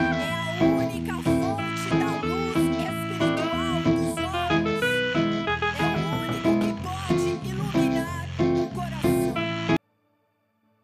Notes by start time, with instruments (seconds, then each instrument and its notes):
Already playing: fingered electric bass E2, nylon-string guitar A3 C4 E4, alto saxophone G5
0.12 alto saxophone E5, short guiro
0.28 fingered electric bass A1, long guiro
0.60 nylon-string guitar A3 C4 E4, high conga, short guiro
0.77 low conga, short guiro
0.93 fingered electric bass E2, long guiro
1.25 fingered electric bass E1, nylon-string guitar A3 C4 E4, high conga, low conga, short guiro
1.41 fingered electric bass G#1, short guiro
1.58 fingered electric bass A1, alto saxophone E4, long guiro
1.90 nylon-string guitar A3 C4 E4, alto saxophone G#4, high conga, short guiro
2.07 short guiro
2.22 fingered electric bass E2, alto saxophone A4, long guiro
2.55 fingered electric bass E2, nylon-string guitar A3 C4 E4, alto saxophone E4, high conga, short guiro
2.72 short guiro
2.88 fingered electric bass A1, alto saxophone E4, long guiro
3.20 nylon-string guitar A3 C4 E4, alto saxophone D4, high conga, short guiro
3.37 alto saxophone E4, short guiro
3.52 fingered electric bass E2, long guiro
3.69 high conga
3.85 fingered electric bass E2, nylon-string guitar A3 C4 E4, high conga, low conga, short guiro
4.02 short guiro
4.17 fingered electric bass E1, alto saxophone E4, long guiro
4.34 alto saxophone F4
4.50 nylon-string guitar G#3 B3 E4, alto saxophone G#4, high conga, short guiro
4.65 alto saxophone A4, short guiro
4.82 fingered electric bass B1, alto saxophone B4, long guiro
5.14 fingered electric bass B1, nylon-string guitar G#3 B3 E4, alto saxophone E4, high conga, short guiro
5.31 short guiro
5.47 fingered electric bass E1, alto saxophone G#4, long guiro
5.62 alto saxophone G#4
5.79 nylon-string guitar G#3 B3 E4, alto saxophone G#4, high conga, short guiro
5.95 alto saxophone E4, high conga, short guiro
6.12 fingered electric bass B1, low conga, long guiro
6.29 low conga
6.44 fingered electric bass B1, nylon-string guitar G#3 B3 E4, short guiro
6.61 low conga, short guiro
6.77 fingered electric bass F1, long guiro
7.09 nylon-string guitar A3 C4 F4, high conga, short guiro
7.26 short guiro
7.42 fingered electric bass C2, long guiro
7.58 high conga
7.74 fingered electric bass C2, nylon-string guitar A3 C4 E4, high conga, short guiro
7.91 short guiro
8.07 fingered electric bass F1, long guiro
8.39 nylon-string guitar A3 C4 F4, high conga, short guiro
8.55 short guiro
8.71 fingered electric bass C2, long guiro
9.03 fingered electric bass C2, nylon-string guitar A3 C4 F4, high conga, low conga, short guiro
9.20 short guiro
9.36 fingered electric bass A1, alto saxophone E4, long guiro
9.68 nylon-string guitar A3 C4 E4, alto saxophone G#4, high conga, short guiro